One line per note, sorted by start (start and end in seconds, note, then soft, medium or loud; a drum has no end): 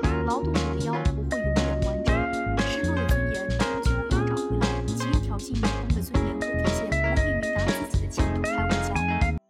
0.02 0.26 D#2 medium
0.02 0.20 D#3 medium
0.02 0.20 F#3 medium
0.02 1.53 A#3 medium
0.02 1.53 C#4 medium
0.02 0.20 C#4 medium
0.02 1.54 F4 medium
0.02 0.21 F4 medium
0.02 1.54 F#4 medium
0.02 1.02 A#4 medium
0.02 kick loud
0.02 closed hi-hat medium
0.30 closed hi-hat medium
0.43 0.81 D#2 medium
0.54 0.71 D#3 medium
0.54 0.71 F#3 medium
0.54 0.71 C#4 medium
0.54 0.72 F4 medium
0.54 snare loud
0.54 closed hi-hat medium
0.79 1.02 D#3 medium
0.79 closed hi-hat medium
0.93 1.10 F#3 medium
0.93 1.09 C#4 medium
0.93 1.08 F4 medium
1.05 1.27 C#2 medium
1.05 kick loud
1.05 closed hi-hat medium
1.31 2.10 D#5 medium
1.31 closed hi-hat medium
1.44 1.82 C#2 medium
1.56 1.73 D#3 medium
1.56 1.73 F#3 medium
1.56 2.05 A#3 soft
1.56 2.06 C#4 soft
1.56 1.73 C#4 medium
1.56 2.07 F4 soft
1.56 1.73 F4 medium
1.56 2.08 F#4 medium
1.56 snare loud
1.56 closed hi-hat medium
1.82 1.94 C2 medium
1.82 kick medium
1.82 snare soft
1.82 closed hi-hat medium
2.06 2.19 A#1 loud
2.06 4.06 A#3 medium
2.06 2.23 A#3 medium
2.06 4.07 C#4 medium
2.06 2.24 C#4 medium
2.06 4.07 F4 medium
2.06 2.24 G#4 medium
2.06 4.08 G#4 medium
2.06 2.24 C5 medium
2.06 2.61 F5 loud
2.06 kick loud
2.06 closed hi-hat medium
2.32 muted fingered electric bass stroke soft
2.32 closed hi-hat medium
2.46 2.68 G#1 medium
2.58 2.74 A#3 medium
2.58 2.74 C#4 medium
2.58 2.75 G#4 medium
2.58 2.75 C5 medium
2.58 3.06 C#5 loud
2.58 snare loud
2.58 closed hi-hat medium
2.83 3.05 F2 medium
2.83 closed hi-hat medium
2.97 3.13 C#4 soft
2.97 3.12 G#4 soft
2.97 3.12 C5 soft
3.09 3.31 A#1 medium
3.09 3.63 C#5 medium
3.09 kick loud
3.09 closed hi-hat medium
3.34 closed hi-hat medium
3.48 3.59 A#1 medium
3.48 snare soft
3.59 3.76 A#3 medium
3.59 3.77 C#4 medium
3.59 3.77 G#4 medium
3.59 3.84 A#4 medium
3.59 3.77 C5 medium
3.59 snare loud
3.59 closed hi-hat medium
3.74 muted fingered electric bass stroke soft
3.85 3.97 A#1 medium
3.85 4.12 A#4 medium
3.85 kick medium
3.85 snare soft
3.85 closed hi-hat medium
4.09 4.33 A#2 medium
4.09 6.10 C4 medium
4.09 6.11 C#4 medium
4.09 6.11 F4 medium
4.09 6.11 G#4 medium
4.09 5.10 G#4 medium
4.09 kick loud
4.09 closed hi-hat medium
4.37 closed hi-hat medium
4.50 4.89 A#1 medium
4.61 4.78 A#3 medium
4.61 4.78 C#4 medium
4.61 4.78 G#4 medium
4.61 4.79 C5 medium
4.61 snare loud
4.61 closed hi-hat medium
4.88 5.09 A#2 medium
4.88 closed hi-hat medium
5.00 5.17 C#4 soft
5.00 5.16 G#4 medium
5.00 5.15 C5 medium
5.13 5.35 G#1 medium
5.13 kick loud
5.13 closed hi-hat medium
5.39 closed hi-hat medium
5.52 5.92 G#1 medium
5.52 snare soft
5.63 5.80 A#3 medium
5.63 5.80 C#4 medium
5.63 5.80 G#4 medium
5.63 5.81 C5 medium
5.63 snare loud
5.63 closed hi-hat medium
5.90 6.02 F2 medium
5.90 kick medium
5.90 closed hi-hat medium
6.14 6.27 F#1 medium
6.14 6.31 F#3 medium
6.14 8.14 A#3 medium
6.14 8.15 C#4 medium
6.14 6.31 C#4 medium
6.14 8.15 E4 medium
6.14 6.32 E4 medium
6.14 8.15 G#4 medium
6.14 6.32 A#4 medium
6.14 kick loud
6.14 closed hi-hat medium
6.40 6.91 D#5 medium
6.40 muted fingered electric bass stroke soft
6.40 closed hi-hat medium
6.54 6.76 E1 medium
6.64 6.81 F#3 medium
6.64 6.82 C#4 medium
6.64 6.82 E4 medium
6.64 6.82 A#4 medium
6.64 snare loud
6.64 closed hi-hat medium
6.91 7.13 C#2 medium
6.91 7.17 E5 medium
6.91 closed hi-hat medium
7.04 7.21 C#4 soft
7.04 7.20 E4 soft
7.04 7.19 A#4 medium
7.16 7.39 F#1 medium
7.16 7.41 D#5 medium
7.16 kick loud
7.16 closed hi-hat medium
7.43 7.69 D#5 medium
7.43 closed hi-hat medium
7.56 7.66 F#1 medium
7.56 snare soft
7.67 7.83 F#3 medium
7.67 7.84 C#4 medium
7.67 7.84 E4 medium
7.67 7.84 A#4 medium
7.67 7.75 C#5 medium
7.67 snare loud
7.67 closed hi-hat medium
7.81 muted fingered electric bass stroke soft
7.94 8.05 F#1 medium
7.94 kick medium
7.94 closed hi-hat medium
8.17 8.41 F1 medium
8.17 8.35 F3 medium
8.17 9.38 A3 medium
8.17 8.35 A3 medium
8.17 9.38 C4 medium
8.17 9.38 D#4 medium
8.17 8.35 D#4 medium
8.17 9.38 G#4 medium
8.17 8.36 G#4 medium
8.17 kick loud
8.17 closed hi-hat medium
8.44 8.91 F5 medium
8.44 closed hi-hat medium
8.58 8.97 F1 medium
8.69 8.86 F3 medium
8.69 8.86 A3 medium
8.69 8.86 D#4 medium
8.69 8.87 G#4 medium
8.69 snare loud
8.69 closed hi-hat medium
8.95 9.17 F2 medium
8.95 9.22 G#5 loud
8.95 closed hi-hat medium
9.09 9.25 A3 soft
9.09 9.24 D#4 soft
9.09 9.23 G#4 soft
9.21 9.38 D#2 medium
9.21 9.29 F5 loud
9.21 kick loud
9.21 closed hi-hat medium